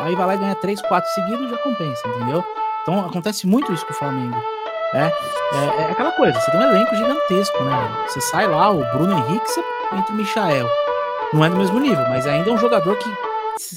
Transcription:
0.00 B4
0.16 A4
0.20 A4
0.78 F#5
0.84 E5
1.34 D5
1.51 D5
1.85 B4
2.04 B4
2.21 A4
2.55 A4
3.62 F#4 A4, high woodblock
3.71 B4
3.79 A4
3.84 A4 B4
3.94 A4
4.03 B4
4.12 A4
4.32 A4
4.66 E5
5.01 D5, high woodblock
5.36 B4
5.69 A4
6.03 F#5
6.34 E5, high woodblock
6.38 E5
6.43 E5
6.52 E5
6.57 E5
6.65 E5
6.72 E5
6.87 E5
7.02 D5
7.54 B4
7.70 A4, high woodblock
8.05 B4
8.41 D5, high woodblock, low woodblock
8.81 E5
9.12 A4, high woodblock
9.17 A4
9.49 B4
9.80 A4 B4
9.84 A4
9.92 F#4
9.97 A4
10.50 D5, high woodblock
10.87 B4
11.19 A4
11.48 D5
11.55 B4
11.81 F#5
11.86 E5, high woodblock
11.97 E5
12.05 E5
12.11 E5
12.17 E5
12.24 D5 E5
12.32 E5
12.39 E5
12.51 E5
12.56 D5
12.89 B4
13.23 A4, high woodblock

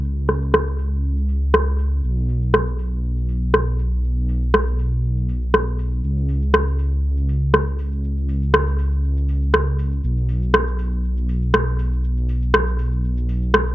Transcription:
Already playing: C#2
0.04 shaker
0.17 shaker
0.29 cross-stick, open hi-hat, shaker
0.42 shaker
0.54 cross-stick, shaker
0.67 shaker
0.79 open hi-hat, shaker
0.92 shaker
1.04 shaker
1.17 shaker
1.29 open hi-hat, shaker
1.42 shaker
1.54 cross-stick, shaker
1.67 shaker
1.79 open hi-hat, shaker
1.92 shaker
2.04 B1, shaker
2.17 shaker
2.29 open hi-hat, shaker
2.42 shaker
2.54 cross-stick, shaker
2.67 shaker
2.79 open hi-hat, shaker
2.92 shaker
3.04 shaker
3.17 shaker
3.29 open hi-hat, shaker
3.42 shaker
3.54 cross-stick, shaker
3.67 shaker
3.79 open hi-hat, shaker
3.92 shaker
4.04 shaker
4.17 shaker
4.29 open hi-hat, shaker
4.42 shaker
4.54 cross-stick, shaker
4.67 shaker
4.79 open hi-hat, shaker
4.92 shaker
5.04 shaker
5.17 shaker
5.29 open hi-hat, shaker
5.42 shaker
5.54 cross-stick, shaker
5.67 shaker
5.79 open hi-hat, shaker
5.92 shaker
6.04 C#2, shaker
6.17 shaker
6.29 open hi-hat, shaker
6.42 shaker
6.54 cross-stick, shaker
6.67 shaker
6.79 open hi-hat, shaker
6.92 shaker
7.04 shaker
7.17 shaker
7.29 open hi-hat, shaker
7.42 shaker
7.54 cross-stick, shaker
7.67 shaker
7.79 open hi-hat, shaker
7.92 shaker
8.04 shaker
8.17 shaker
8.29 open hi-hat, shaker
8.42 shaker
8.54 cross-stick, shaker
8.67 shaker
8.79 open hi-hat, shaker
8.92 shaker
9.04 shaker
9.17 shaker
9.29 open hi-hat, shaker
9.42 shaker
9.54 cross-stick, shaker
9.67 shaker
9.79 open hi-hat, shaker
9.92 shaker
10.04 B1, shaker
10.17 shaker
10.29 open hi-hat, shaker
10.42 shaker
10.54 cross-stick, shaker
10.67 shaker
10.79 open hi-hat, shaker
10.92 shaker
11.04 shaker
11.17 shaker
11.29 open hi-hat, shaker
11.42 shaker
11.54 cross-stick, shaker
11.67 shaker
11.79 open hi-hat, shaker
11.92 shaker
12.04 shaker
12.17 shaker
12.29 open hi-hat, shaker
12.42 shaker
12.54 cross-stick, shaker
12.67 shaker
12.79 open hi-hat, shaker
12.92 shaker
13.04 shaker
13.17 shaker
13.29 open hi-hat, shaker
13.42 shaker
13.54 cross-stick, shaker
13.67 shaker

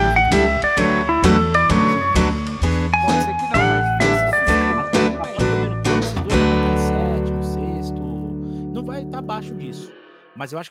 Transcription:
Already playing: A1 G5
0.16 F#5
0.31 C#2 D3 G3 D4 E4 A4 E5, hi-hat pedal, ride
0.62 D5, muted upright bass stroke, ride
0.77 D2 D3 F#3 A3 D4 F#4 B4 C#5, ride
1.09 E4
1.22 E2 D3 F#3 A3 D4 F#4 A4 B4, hi-hat pedal, ride
1.54 D5, ride
1.69 F#2 D3 F#3 A3 D4 F#4 B4 C#5, ride
2.14 D2 D3 F#3 A3 D4 F#4 B4, hi-hat pedal, ride
2.46 ride
2.61 E2 E3 B3 D4 G#4, open hi-hat
2.94 G#5
3.08 E3 B3 D4 G#4, snare, closed hi-hat
3.39 open hi-hat
3.54 A1 D3 G3 D4 E4 A4 F#5, open hi-hat
4.00 D3 G3 D4 E4 A4 E5, snare, closed hi-hat
4.33 D5
4.46 D2 D3 F#3 A3 D4 F#4 B4, open hi-hat
4.93 D3 F#3 A3 D4 F#4 B4, snare, closed hi-hat
5.24 open hi-hat
5.38 A1 D3 F#3 A3 D4 F#4 B4, open hi-hat
5.84 D3 F#3 A3 D4 F#4 B4, snare
6.01 snare
6.16 floor tom
6.30 D2 D3 F#3 A3 D4 F#4, kick, crash
6.34 B4
6.63 cymbal swell

